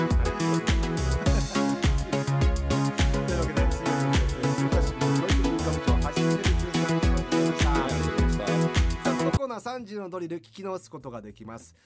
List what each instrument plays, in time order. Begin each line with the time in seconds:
Already playing: supersaw synth E3 E4 F#4 G#4 B4, synth pluck B3 E4 F#4 B4
0.11 analog synth bass E2, kick, shaker
0.25 synth pluck B3 E4 F#4 G#4, closed hi-hat, shaker
0.40 analog synth bass E3, open hi-hat, shaker
0.54 closed hi-hat, shaker
0.68 analog synth bass E3, kick, snare, clap, shaker
0.83 synth pluck B3 E4 F#4 G#4, closed hi-hat, shaker
0.97 analog synth bass C2, open hi-hat, shaker
1.11 closed hi-hat, shaker
1.26 analog synth bass C#2, synth pluck G#3 C#4 F4 G#4 C#5, supersaw synth F4, kick, crash, shaker
1.41 closed hi-hat, shaker
1.55 analog synth bass C#3, synth pluck G#3 C#4 F4 G#4 C#5, open hi-hat, shaker
1.69 closed hi-hat, shaker
1.84 analog synth bass C#2, kick, snare, clap, shaker
1.98 closed hi-hat, shaker
2.12 analog synth bass C#3, synth pluck G#3 C#4 F4 G#4 C#5, open hi-hat, shaker
2.27 analog synth bass C#3, closed hi-hat, shaker
2.41 analog synth bass C#2, synth pluck G#3 C#4 F4 G#4 C#5, kick, shaker
2.56 closed hi-hat, shaker
2.70 analog synth bass C#3, synth pluck G#3 C#4 F4 G#4 C#5, open hi-hat, shaker
2.85 closed hi-hat, shaker
2.99 analog synth bass C#3, kick, snare, clap, shaker
3.13 synth pluck G#3 C#4 F4 G#4 B4, closed hi-hat, shaker
3.28 analog synth bass C2, open hi-hat, shaker
3.42 closed hi-hat, shaker
3.57 analog synth bass C#2, supersaw synth C#3 E4 A4 B4, synth pluck B3 C#4 E4 A4 B4, kick, shaker
3.72 closed hi-hat, shaker
3.86 analog synth bass C#3, synth pluck B3 C#4 E4 A4 B4, open hi-hat, shaker
4.00 closed hi-hat, shaker
4.14 analog synth bass C#2, kick, snare, clap, shaker
4.29 closed hi-hat, shaker
4.43 analog synth bass C#3, synth pluck B3 C#4 E4 A4 B4, open hi-hat, shaker
4.58 analog synth bass C#3, closed hi-hat, shaker
4.72 analog synth bass C#2, synth pluck B3 C#4 E4 A4 B4, kick, shaker
4.87 closed hi-hat, shaker
5.01 analog synth bass C#3, synth pluck B3 C#4 E4 A4 B4, open hi-hat, shaker
5.16 closed hi-hat, shaker
5.30 analog synth bass C#3, kick, snare, clap, shaker
5.44 synth pluck B3 C#4 E4 A4 B4, closed hi-hat, shaker
5.59 analog synth bass D#2, open hi-hat, shaker
5.73 closed hi-hat, shaker
5.87 analog synth bass E2, supersaw synth E3 E4 G#4, synth pluck B3 E4 F#4 G#4 B4, kick, shaker
6.02 closed hi-hat, shaker
6.16 analog synth bass E3, synth pluck B3 E4 F#4 G#4 B4, open hi-hat, shaker
6.31 closed hi-hat, shaker
6.45 analog synth bass E2, kick, snare, clap, shaker
6.59 closed hi-hat, shaker
6.74 analog synth bass E3, synth pluck B3 E4 F#4 G#4 B4, open hi-hat, shaker
6.89 analog synth bass E3, closed hi-hat, shaker
7.03 analog synth bass E2, synth pluck B3 E4 F#4 G#4 C#5, kick, shaker
7.17 closed hi-hat, shaker
7.32 analog synth bass E3, synth pluck B3 E4 F#4 G#4 B4, open hi-hat, shaker
7.46 closed hi-hat, shaker
7.60 analog synth bass E3, kick, snare, clap, shaker
7.75 synth pluck B3 E4 F#4 G#4 B4, closed hi-hat, shaker
7.89 analog synth bass D#2, open hi-hat, shaker
8.04 closed hi-hat, shaker
8.18 analog synth bass E2, synth pluck B3 E4 F#4 G#4 B4, kick, shaker
8.33 closed hi-hat, shaker
8.47 analog synth bass E3, synth pluck B3 E4 F#4 G#4 B4, open hi-hat, shaker
8.61 closed hi-hat, shaker
8.76 analog synth bass E2, kick, snare, clap, shaker
8.90 closed hi-hat, shaker
9.05 analog synth bass E3, synth pluck B3 E4 F#4 G#4 B4, open hi-hat, shaker
9.19 analog synth bass E3, closed hi-hat, shaker
9.34 analog synth bass E2, synth pluck B3 E4 F#4, kick, shaker